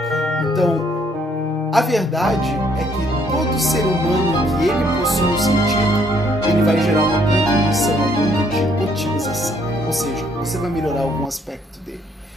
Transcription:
Already playing: A#2 D4 B4
0.09 D#3 A#4 G5
0.27 G4 A#4
0.43 G#2 G#4 G#5
0.61 G#4 C5
0.78 A#2 F4
0.96 G#4 C5
1.13 D#3 D#4 G5
1.32 A#4
1.49 D#4
1.67 A#4
1.85 D#4
2.02 C3 A#4
2.07 D#4
2.11 G4
2.16 D#3 C5
2.20 C2 G3 C4 D#4 G4 D#5 C6
2.39 G3 C4 G4 C6
2.48 F4 D5
2.57 C2 G3 D#4 C5 C6
2.75 G3 C4 G4 A#4 G5 C6
2.93 C2 G3 D#4 G4 D#5 C6
3.10 D#3 G3 C4 G4 G#4 F5 C6
3.16 D#4
3.20 G4
3.25 D#2 D#3 C5 G5
3.29 D#3 G3 C4 D#4 C6
3.47 C4 G4 C6
3.63 D#2 G3 C4 D#4 C6
3.81 C4 G4 C6
3.97 D#2 G3 C4 D#4 G4 C6
4.14 F3 C4 G4 D5 A#5 C6
4.20 D#4
4.24 F4
4.29 C5 G#5
4.33 F1 F2 D#3 G#3 C4 D#4 F4 D#6
4.51 C4 F4 D#6
4.59 A#4 G5
4.67 F1 F2 G#3 C4 D4 D#4 G#4 F5 D#6
4.84 C4 F4 D#5 C6 D#6
5.02 F1 F2 G#3 C4 D#4 C5 G#5 D#6
5.19 G#2 C4 F4 D5 A#5 D#6
5.25 C4
5.29 F4
5.33 C5 F5 C6
5.38 G#1 G#2 F3 G#3 C4 F4 F6
5.55 C4 G#4 F6
5.73 G#1 G#2 G#3 C4 F4 F6
5.89 C4 G#4 F6
6.06 G#1 G#2 G#3 C4 F4 F6
6.24 G#2 C4 G#4 F6
6.28 C4
6.33 F4
6.38 D#5
6.42 G#1 G#2 F3 D#4 F4 C5 G#5 F6
6.59 C4 D#4 F6
6.68 A#4 G5
6.76 G#1 G#2 C4 D#4 F4 G#4 F5 F6
6.92 C4 D#4 D#5 C6 F6
7.10 G#1 G#2 D#4 F4 C5 G#5 F6
7.27 G#2 C4 D#4 D5 A#5 F6
7.32 A#3
7.37 F4
7.41 G#1 D4 D5
7.45 G#2 G#3 A#3 D4 F4 D5 G#5 A#5
7.63 A#3 D4 F4 A#5
7.73 A#4 G5
7.80 G#1 G#2 G#3 D4 G#4 F5 A#5
7.98 A#3 D4 F4 D#5 A#5 C6
8.16 G#1 G#2 G#3 D4 D5 G#5 A#5
8.33 G2 A#3 D4 F4 D5 A#5
8.38 A#3
8.43 D#4
8.48 G1 G2 G3 A#3 D#4 D#5 A#5
8.52 A#4 G5
8.69 A#3 D#4 G4 A#5
8.79 G#4 F5
8.86 G1 G2 G3 A#3 D#4 G4 D#5 A#5
9.04 G#2 A#3 D#4 G4 D5 A#5
9.10 C4
9.15 F4
9.19 G#1 D#3 F3 C4 D#4 C5 D#5
9.23 G#2 G#5 F6
9.41 A#2 F3 D#4 F4 F6
9.47 A#3
9.52 D#4
9.56 A#1 A#2 G3 A#3 D#4 A#4 D#5
9.60 D#3 D#4 G5 D#6
9.78 D#3 D#4 G4 D#6
9.97 A#1 A#2 G3 D#4 D#6
10.16 A#2 D#3 D#4 G4 D#6
10.23 A#3
10.27 F4
10.31 D3 D4 D5 D6
10.35 A#1 A#2 F3 D4 F4 F5
10.53 F3 F4 D6
10.72 D#2 D#3 G5
10.88 D#4 G4 A#4 D#5 G#5
11.04 D#2 A#3 G4 A#5
11.22 D#4 G4 A#4

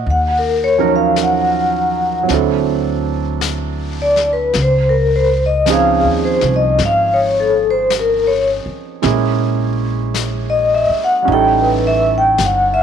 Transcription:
Already playing: F#5
0.03 D#2, brush sweep
0.11 F#5
0.39 A#4
0.64 C#5
0.78 F3 F#3 C#4 D#4 A#4
0.96 F5
1.16 brush sweep, snare, hi-hat pedal
1.23 F#5
2.23 F#3 C4
2.29 D2 D4 E4, brush sweep, snare
2.34 A4
3.41 brush sweep, snare, hi-hat pedal
4.02 D5
4.16 snare
4.33 B4
4.53 C#2, brush sweep, snare
4.62 C5
4.89 A#4
5.16 C5
5.46 D#5
5.66 F3 C4 C#4 D#4, brush sweep, snare, hi-hat pedal
5.70 G#4 F5
6.00 G#4
6.04 D#2
6.25 C5
6.41 C2, snare
6.56 D#5
6.79 G#1, brush sweep, snare
6.85 F5
7.14 C#5
7.40 A4
7.71 C5
7.90 brush sweep, snare, hi-hat pedal
7.99 A#4
8.27 C#5
8.66 muted upright bass stroke
9.02 A#1 G#3 A#3 C#4 E4 G#4, brush sweep, snare
10.14 brush sweep, snare, hi-hat pedal
10.50 D#5
10.74 E5
10.89 muted upright bass stroke
11.04 F#5
11.22 G3 C#4, brush sweep
11.28 A1 D#4 E4
11.32 A4 G5
11.61 B4
11.87 E5
12.18 G5
12.38 G1, brush sweep, snare, hi-hat pedal
12.45 F#5
12.74 E5

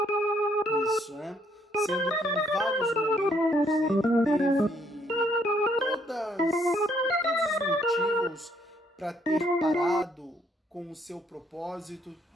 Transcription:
0.09 G#4
0.66 A4
1.75 G#4
1.89 C5
2.11 D#5
2.25 D5
2.36 D#5
2.48 D5
2.60 C5
2.81 A#4
2.96 A4
3.18 G4
3.31 E4
3.53 D4
3.67 D#4
3.90 G3
4.04 A#3
4.26 D4
4.39 C#4
4.59 G#3
5.10 A#4
5.45 G#4
5.66 A#4
5.81 C5
6.39 E4
6.53 F4
6.74 G#4
6.89 C5
7.10 F5
7.24 E5
7.46 D#5
7.61 D5
7.83 A#4
9.26 D#4
9.41 F4
9.61 D#4
9.74 F4

